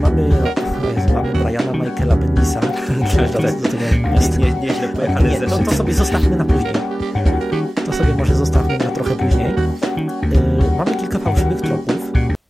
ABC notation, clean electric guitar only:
X:1
M:4/4
L:1/16
Q:"Swing 16ths" 1/4=117
K:Ebmix
V:1 name="Clean electric guitar"
z2 [Gd^f]2 [Gdf]2 z [Gdf] [Gdf]2 [Gdf] z3 [Gdf]2 | z2 [Gd^f]2 [Gdf]2 z [Gdf] [Gdf]2 [Gdf] z4 [Gdf]- | [Gd^f] z [Gdf]2 [Gdf]2 z [Gdf] [Gdf]2 [Gdf] z3 [Gdf]2 | z2 [Gd^f]2 [Gdf]2 z [Gdf] [Gdf]2 [Gdf] z3 [Gdf]2 |
z2 [Gd^f]2 [Gdf]2 z [Gdf] [Gdf]2 [Gdf] z [Gdf]2 [Gdf] z | z2 [Gd^f]2 [Gdf]2 z [Gdf] [Gdf]2 [Gdf] z3 [Gdf]2 |]